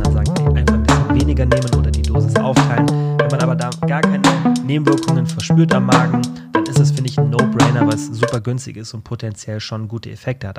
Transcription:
<<
  \new Staff \with { instrumentName = "Synth pluck" } { \clef bass \time 4/4 \key d \mixolydian \tempo 4 = 143 d4 d8 a8 d8 d'4 d''8 | d4 d8 a8 d8 d'4 d''8 | e4 e8 g8 e8 b4 e'8 | e4 e8 g8 e8 b4 e'8 |
d4 d8 a8 d8 d'4 d''8 | }
  \new Staff \with { instrumentName = "808-style bass" } { \clef bass \time 4/4 \key d \mixolydian d,8 fis16 d16 d,4~ d,16 d16 d,16 d,8. r8 | d,4 a,8 r4 d16 d4~ d16 | r1 | r1 |
r1 | }
  \new DrumStaff \with { instrumentName = "Drums" } \drummode { \time 4/4 hh8 hh16 hh16 r8 <hh ss>8 <hc sn>8. hh16 r8 <hh ss>32 hh32 hh32 hh32 | hh8 hh16 hh16 r8 <hh ss>8 <hc sn>8. hh16 r8 ss16 hh16 | hh8 hh16 hh16 r8 <hh ss>8 <hc sn>8. hh16 r8 <hh ss>32 hh32 hh32 hh32 | hh8 hh16 hh16 r8 <hh ss>8 <hc sn>8. hh16 r8 ss16 hh16 |
hh8 hh16 hh16 r8 <hh ss>8 <hc sn>8. hh16 r8 <hh ss>32 hh32 hh16 | }
>>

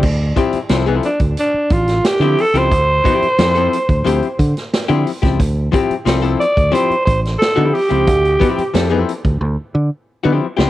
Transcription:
<<
  \new Staff \with { instrumentName = "Alto saxophone" } { \time 4/4 \key d \minor \tempo 4 = 90 r4. d'8 d'8 f'8 g'8 a'16 c''16~ | c''2~ c''8. r4 r16 | r4. d''8 c''8 c''8 a'8 g'8~ | g'4. r2 r8 | }
  \new Staff \with { instrumentName = "Hollow-body jazz guitar" } { \time 4/4 \key d \minor r8 <f c' e' g'>16 r16 <f c' e' a'>16 <f c' e' a'>16 r4. r16 <f c' e' g'>16 r16 <f c' e' g'>16 | r8 <f c' e' g'>16 r16 <f c' e' a'>16 <f c' e' a'>16 r8 <f c' e' g'>16 r4 <f c' e' g'>16 r16 <f c' e' g'>16 | r8 <f c' e' g'>16 r16 <f c' e' a'>16 <f c' e' a'>16 r8 <f c' e' g'>16 r4 <f c' e' g'>16 r16 <f c' e' g'>16 | r8 <f c' e' g'>16 r16 <f c' e' a'>16 <f c' e' a'>16 r4. r16 <f c' e' g'>16 r16 <f c' e' g'>16 | }
  \new Staff \with { instrumentName = "Fingered electric bass" } { \clef bass \time 4/4 \key d \minor d,8 r8 c,8 r16 d,16 r8 a,,8 r16 d16 r16 cis,16 | d,8 r8 f,8 r16 d,16 d,16 r16 d16 r8 d16 r16 cis,16 | d,8 r8 c,8 r16 d,16 r8 a,,8 r16 d16 r16 cis,16 | d,8 r8 f,8 r16 d,16 d,16 r16 d16 r8 d16 r16 cis,16 | }
  \new DrumStaff \with { instrumentName = "Drums" } \drummode { \time 4/4 <cymc bd>8 <hh bd>16 hh16 <hh sn>8 hh16 <hh bd>16 hh8 <hh bd>16 <hh sn>16 <hh sn>16 hh16 hho16 hh16 | <hh bd>8 <hh bd>16 hh16 <hh sn>16 hh16 hh16 <hh bd>16 hh16 hh16 <hh bd>16 <hh sn>16 <hh sn>16 hh16 hho16 <hh bd sn>16 | <hh bd>8 <hh bd>16 hh16 <hh sn>16 hh16 hh16 <hh bd>16 hh16 hh16 <hh bd>16 <hh sn>16 <hh sn>8 hho16 hh16 | <hh bd>16 hh16 <hh bd>16 hh16 <hh sn>8 hh16 <hh bd>16 r4 r8. sn16 | }
>>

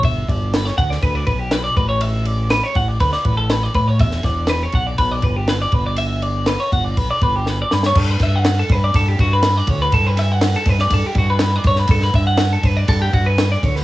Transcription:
<<
  \new Staff \with { instrumentName = "Clean electric guitar" } { \time 4/4 \key g \lydian \tempo 4 = 121 e''8 d''8 b'16 cis''16 fis''16 d''16 b'16 d''16 b'16 g'16 b'16 d''16 b'16 cis''16 | e''8 d''8 b'16 cis''16 fis''16 d''16 b'16 d''16 b'16 a'16 b'16 d''16 b'16 cis''16 | e''8 d''8 b'16 cis''16 fis''16 d''16 b'16 d''16 b'16 g'16 b'16 d''16 b'16 d''16 | e''8 d''8 b'16 cis''16 fis''16 d''16 b'16 d''16 b'16 g'16 b'16 d''16 b'16 cis''16 |
a'16 b'16 e''16 fis''8 a'16 b'16 d''16 a'16 g'16 fis'16 b'8 d''16 cis''16 b'16 | a'16 b'16 e''16 fis''8 a'16 b'16 d''16 a'16 g'16 fis'16 b'8 d''16 cis''16 b'16 | a'16 b'16 e''16 fis''8 a'16 b'16 d''16 a'16 g'16 fis'16 b'8 d''16 cis''16 b'16 | }
  \new Staff \with { instrumentName = "Fingered electric bass" } { \clef bass \time 4/4 \key g \lydian g,,8 g,,4 d,8 d,8 b,,4 a,,8~ | a,,4. a,,8 d,16 r16 a,,4 a,8 | e,,8 e,,4 b,,8 b,,8 g,,4 g,,8~ | g,,4. g,,8 b,,16 r16 g,,4 g,8 |
g,8 g,4 g,8 g,8 g,4 d,8 | g,4. g,8 g,16 r16 g,4 g,8 | g,8 g,4 g,8 g,8 g,4 d,8 | }
  \new DrumStaff \with { instrumentName = "Drums" } \drummode { \time 4/4 <bd cymr>8 <bd cymr>8 <cymr sn>16 sn16 <bd cymr>16 sn16 <bd cymr>8 <bd cymr>8 <cymr sn>8 <bd cymr>8 | cymr8 cymr8 <cymr sn>8 <bd cymr>8 <bd cymr>16 sn16 <bd cymr>8 <cymr sn>8 <bd cymr>8 | <bd cymr>16 sn16 <bd cymr sn>8 <cymr sn>8 <bd cymr>8 <bd cymr>8 <bd cymr>8 <cymr sn>8 <bd cymr>8 | cymr8 cymr8 <cymr sn>8 <bd cymr>8 <bd cymr>8 <bd cymr>8 sn8 sn16 sn16 |
<cymc bd>8 <bd cymr sn>8 <cymr sn>8 <bd cymr>8 <bd cymr>8 <bd cymr>8 <cymr sn>8 <bd cymr>8 | <bd cymr>8 <cymr sn>8 <cymr sn>16 sn16 <bd cymr>16 sn16 <bd cymr>8 <bd cymr>8 <cymr sn>8 <bd cymr>16 sn16 | <bd cymr>16 sn16 <bd cymr>8 <cymr sn>8 <bd cymr>8 <bd cymr>8 <bd cymr>8 <cymr sn>8 <bd cymr>16 sn16 | }
>>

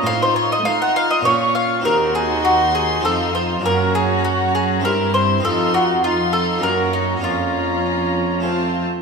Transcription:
<<
  \new Staff \with { instrumentName = "Violin section" } { \time 3/4 \key bes \dorian \tempo 4 = 100 c'''4 c'''4 des'''4 | \key f \phrygian c'''2. | bes''2 c'''4 | c'''4 c'''4 bes''4 |
bes''2 a''8 r8 | }
  \new Staff \with { instrumentName = "Mandolin" } { \time 3/4 \key bes \dorian f''16 c''16 des''16 ees''16 f''16 ges''16 f''16 ees''16 des''8 f''8 | \key f \phrygian bes'8 aes'8 ges'8 aes'8 a'8 c''8 | bes'8 aes'8 ges'8 aes'8 bes'8 c''8 | a'8 ges'8 f'8 a'8 bes'8 ees'8 |
f'2~ f'8 r8 | }
  \new Staff \with { instrumentName = "Violin section" } { \time 3/4 \key bes \dorian f'4 f'4 f'4 | \key f \phrygian ges'2 f'4 | ges'2 e'4 | f'4 f'4 ges'4 |
f'2 f'8 r8 | }
  \new Staff \with { instrumentName = "Viola section" } { \time 3/4 \key bes \dorian ees'4 ees'4 des'4 | \key f \phrygian ees'2. | des'2 c'4 | ees'4 ees'4 des'4 |
des'2 c'8 r8 | }
  \new Staff \with { instrumentName = "Harpsichord" } { \time 3/4 \key bes \dorian <c' ees' f'>2 <bes des' f'>4 | \key f \phrygian <c' ees' ges'>2 <c' ees' f'>4 | <bes des'>2 <c' e'>4 | <c' ees' f'>2 <bes des'>4 |
<bes des' f'>2 <a c' f'>4 | }
  \new Staff \with { instrumentName = "Harpsichord" } { \clef bass \time 3/4 \key bes \dorian a,4 a4 bes,4 | \key f \phrygian ees,2 f,4 | ges,2 g,4 | f,2 ges,4 |
f,2~ f,8 r8 | }
  \new Staff \with { instrumentName = "Cello section" } { \clef bass \time 3/4 \key bes \dorian a,4 a4 bes,4 | \key f \phrygian ees,2 f,4 | ges,2 g,4 | f,2 ges,4 |
f,2~ f,8 r8 | }
>>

